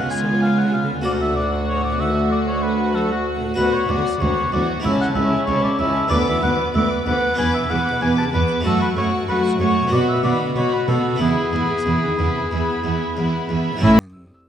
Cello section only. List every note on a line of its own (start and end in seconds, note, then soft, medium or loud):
0.00 1.05 C#2 soft
1.05 3.54 D2 medium
3.57 3.65 D2 medium
3.90 3.98 D2 soft
4.22 4.30 D2 medium
4.53 4.61 D2 soft
4.85 4.93 C#2 medium
5.16 5.24 C#2 medium
5.48 5.56 C#2 medium
5.81 5.89 C#2 medium
6.12 6.20 D2 medium
6.43 6.51 D2 medium
6.76 6.84 D2 medium
7.07 7.15 D2 medium
7.39 7.47 E2 medium
7.71 7.79 E2 medium
8.02 8.10 E2 medium
8.34 8.42 E2 medium
8.65 8.73 F#2 medium
8.96 9.04 F#2 medium
9.28 9.36 F#2 medium
9.59 9.67 F#2 medium
9.91 9.99 B2 medium
10.24 10.32 B2 medium
10.56 10.64 B2 medium
10.88 10.96 B2 medium
11.20 11.28 E2 medium
11.53 11.61 E2 soft
11.86 11.94 E2 soft
12.19 12.27 E2 soft
12.53 12.61 E2 medium
12.85 12.93 E2 soft
13.18 13.26 E2 medium
13.50 13.58 E2 medium
13.82 13.99 A2 medium